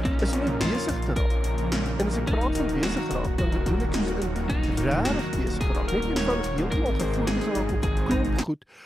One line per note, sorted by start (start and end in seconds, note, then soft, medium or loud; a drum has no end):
0.00 0.17 A#2 medium
0.00 2.23 C#3 medium
0.00 2.23 F3 medium
0.00 6.68 A#3 medium
0.00 0.17 C#4 medium
0.00 2.23 D#4 medium
0.00 0.17 F4 medium
0.00 0.17 A#4 medium
0.00 4.46 A#4 loud
0.00 0.17 C#5 medium
0.05 0.30 A#1 loud
0.05 0.62 C#4 medium
0.05 kick loud
0.05 closed hi-hat medium
0.19 snare soft
0.19 closed hi-hat soft
0.33 0.57 A#1 medium
0.33 0.71 A#2 medium
0.33 0.71 C#4 medium
0.33 0.71 F4 medium
0.33 0.71 A#4 medium
0.33 0.71 C#5 medium
0.33 closed hi-hat medium
0.47 closed hi-hat soft
0.47 mid tom medium
0.60 0.73 A#1 medium
0.60 1.12 F4 medium
0.60 snare loud
0.60 closed hi-hat medium
0.74 0.91 A#2 medium
0.74 0.90 C#4 medium
0.74 0.90 F4 medium
0.74 0.90 A#4 medium
0.74 0.91 C#5 medium
0.74 closed hi-hat soft
0.88 1.13 A#1 loud
0.88 kick medium
0.88 closed hi-hat medium
1.02 closed hi-hat soft
1.16 1.41 A#1 loud
1.16 1.96 A#4 loud
1.16 kick loud
1.16 closed hi-hat medium
1.30 1.68 A#2 medium
1.30 1.68 C#4 medium
1.30 1.68 F4 medium
1.30 1.68 A#4 medium
1.30 1.68 C#5 medium
1.30 closed hi-hat soft
1.44 1.56 A#1 medium
1.44 closed hi-hat medium
1.58 1.70 A#1 medium
1.58 closed hi-hat soft
1.71 1.96 A#1 medium
1.71 1.88 A#2 medium
1.71 1.88 C#4 medium
1.71 1.88 F4 medium
1.71 1.88 A#4 medium
1.71 1.88 C#5 loud
1.71 snare loud
1.71 closed hi-hat medium
1.86 closed hi-hat soft
1.99 2.24 A#1 medium
1.99 closed hi-hat medium
2.13 2.39 D#3 medium
2.13 2.39 A#3 medium
2.13 2.39 D#4 medium
2.13 2.39 F#4 medium
2.13 2.39 A#4 medium
2.13 closed hi-hat soft
2.27 2.52 D#1 loud
2.27 6.68 D#3 medium
2.27 6.68 F#3 medium
2.27 2.38 A#3 medium
2.27 2.83 D#4 loud
2.27 6.68 F#4 medium
2.27 kick loud
2.27 closed hi-hat medium
2.41 2.48 D#4 loud
2.41 closed hi-hat soft
2.55 2.80 D#1 medium
2.55 2.93 D#3 medium
2.55 2.93 A#3 medium
2.55 2.93 D#4 medium
2.55 2.66 F#4 medium
2.55 2.93 F#4 medium
2.55 2.93 A#4 loud
2.55 closed hi-hat medium
2.69 closed hi-hat soft
2.83 2.95 D#1 medium
2.83 2.96 A#3 medium
2.83 3.37 F#4 loud
2.83 snare loud
2.83 closed hi-hat medium
2.97 3.13 D#3 medium
2.97 3.13 A#3 medium
2.97 3.07 D#4 medium
2.97 3.13 D#4 medium
2.97 3.13 F#4 medium
2.97 3.13 A#4 medium
2.97 closed hi-hat soft
3.11 3.35 D#1 loud
3.11 3.21 F#4 medium
3.11 closed hi-hat medium
3.24 3.38 A#3 medium
3.24 kick medium
3.24 closed hi-hat soft
3.38 3.63 D#1 loud
3.38 4.18 F#4 medium
3.38 kick loud
3.38 closed hi-hat medium
3.52 3.91 D#3 medium
3.52 3.91 A#3 medium
3.52 3.91 D#4 medium
3.52 3.59 D#4 loud
3.52 3.91 F#4 medium
3.52 3.91 A#4 medium
3.52 closed hi-hat soft
3.66 3.78 D#1 medium
3.66 3.77 F#4 medium
3.66 kick loud
3.66 closed hi-hat medium
3.80 3.92 D#1 medium
3.80 3.93 A#3 medium
3.80 closed hi-hat soft
3.94 4.19 D#1 medium
3.94 4.10 D#3 medium
3.94 4.10 A#3 medium
3.94 4.07 D#4 medium
3.94 4.10 D#4 medium
3.94 4.10 F#4 medium
3.94 4.10 A#4 loud
3.94 snare loud
3.94 closed hi-hat medium
4.08 4.18 F#4 medium
4.08 closed hi-hat soft
4.22 4.46 D#1 loud
4.22 closed hi-hat medium
4.36 4.61 D#3 medium
4.36 4.61 A#3 medium
4.36 4.46 A#3 loud
4.36 4.61 D#4 medium
4.36 4.61 F#4 medium
4.36 4.61 A#4 medium
4.36 closed hi-hat soft
4.49 4.74 D#1 loud
4.49 4.60 A#3 medium
4.49 5.01 D#4 medium
4.49 6.70 A#4 loud
4.49 kick loud
4.49 closed hi-hat medium
4.63 4.70 D#4 loud
4.63 snare soft
4.63 closed hi-hat soft
4.77 5.02 D#1 medium
4.77 5.16 D#3 medium
4.77 5.16 A#3 medium
4.77 5.16 D#4 medium
4.77 5.16 F#4 medium
4.77 4.88 F#4 medium
4.77 5.16 A#4 loud
4.77 closed hi-hat medium
4.91 closed hi-hat soft
4.91 mid tom medium
5.05 5.18 D#1 medium
5.05 5.18 A#3 medium
5.05 5.62 F#4 loud
5.05 snare loud
5.05 closed hi-hat medium
5.19 5.35 D#3 medium
5.19 5.35 A#3 medium
5.19 5.35 D#4 medium
5.19 5.30 D#4 medium
5.19 5.35 F#4 medium
5.19 5.35 A#4 medium
5.19 closed hi-hat soft
5.33 5.57 D#1 medium
5.33 5.44 F#4 medium
5.33 kick medium
5.33 closed hi-hat medium
5.47 5.60 A#3 medium
5.47 closed hi-hat soft
5.61 5.85 D#1 loud
5.61 5.86 G#4 loud
5.61 kick loud
5.61 closed hi-hat medium
5.75 6.13 D#3 medium
5.75 6.13 A#3 medium
5.75 5.81 D#4 loud
5.75 6.13 D#4 medium
5.75 6.13 F#4 medium
5.75 6.13 A#4 medium
5.75 closed hi-hat soft
5.88 6.01 D#1 medium
5.88 5.99 F#4 medium
5.88 6.17 A#4 loud
5.88 closed hi-hat medium
6.02 6.15 D#1 loud
6.02 6.16 A#3 medium
6.02 closed hi-hat soft
6.16 6.41 D#1 medium
6.16 6.32 D#3 medium
6.16 6.32 A#3 medium
6.16 6.32 D#4 medium
6.16 6.29 D#4 medium
6.16 6.32 F#4 medium
6.16 6.32 A#4 medium
6.16 6.55 C#5 loud
6.16 snare loud
6.16 closed hi-hat medium
6.30 6.41 F#4 medium
6.30 closed hi-hat soft
6.44 6.69 D#1 loud
6.44 closed hi-hat medium
6.58 6.83 G#2 medium
6.58 6.69 A#3 loud
6.58 6.83 C4 medium
6.58 6.83 D#4 medium
6.58 6.83 G#4 medium
6.58 6.83 C5 medium
6.58 closed hi-hat soft
6.71 6.96 G#1 loud
6.71 8.45 C3 medium
6.71 8.45 D#3 medium
6.71 6.82 G#3 medium
6.71 8.45 G#3 medium
6.71 8.45 D#4 medium
6.71 8.45 G#4 loud
6.71 7.29 A#4 loud
6.71 kick loud
6.71 closed hi-hat medium
6.86 6.92 C4 loud
6.86 closed hi-hat soft
6.99 7.24 G#1 medium
6.99 7.38 G#2 medium
6.99 7.38 C4 medium
6.99 7.38 D#4 medium
6.99 7.10 D#4 medium
6.99 7.38 G#4 medium
6.99 7.38 C5 loud
6.99 closed hi-hat medium
7.14 closed hi-hat soft
7.27 7.40 G#1 medium
7.27 7.41 G#3 medium
7.27 7.82 G#4 loud
7.27 snare loud
7.27 closed hi-hat medium
7.41 7.57 G#2 medium
7.41 7.57 C4 medium
7.41 7.52 C4 medium
7.41 7.57 D#4 medium
7.41 7.57 G#4 medium
7.41 7.57 C5 medium
7.41 closed hi-hat soft
7.55 7.80 G#1 loud
7.55 7.66 D#4 medium
7.55 closed hi-hat medium
7.69 7.82 G#3 medium
7.69 kick medium
7.69 closed hi-hat soft
7.83 8.08 G#1 loud
7.83 8.12 G#4 loud
7.83 kick loud
7.83 closed hi-hat medium
7.97 8.35 G#2 medium
7.97 8.35 C4 medium
7.97 8.03 C4 loud
7.97 8.35 D#4 medium
7.97 8.35 G#4 medium
7.97 8.35 C5 medium
7.97 closed hi-hat soft
8.11 8.23 G#1 medium
8.11 8.21 D#4 medium
8.11 8.45 D#4 medium
8.11 kick loud
8.11 closed hi-hat medium
8.25 8.37 G#1 loud
8.25 8.38 G#3 medium
8.25 closed hi-hat soft
8.38 8.45 G#1 medium
8.38 8.45 G#2 medium
8.38 8.45 C4 medium
8.38 8.45 D#4 medium
8.38 8.45 G#4 medium
8.38 8.45 C5 medium
8.38 snare loud
8.38 closed hi-hat medium